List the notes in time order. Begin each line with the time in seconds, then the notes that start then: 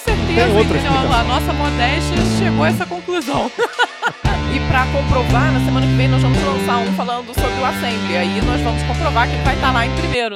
0.07 E1 E2 E3, kick, ride
0.60 ride
0.89 snare
1.11 D2 D3 D4, kick, ride
1.65 ride
2.15 A1 A2 A3, kick, snare, ride
2.70 ride
3.21 ride
3.73 ride
4.25 D2 D3 D4, kick, ride
4.78 ride
5.07 snare
5.29 C2 C3 C4, kick, ride
5.82 ride
6.34 G2 G3 G4, kick, snare, ride
6.86 ride
7.37 G2 G3 G4, kick, ride
7.91 ride
8.41 D2 D3 D4, kick, ride
8.94 ride
9.23 snare
9.45 C2 C3 C4, kick, ride
9.97 ride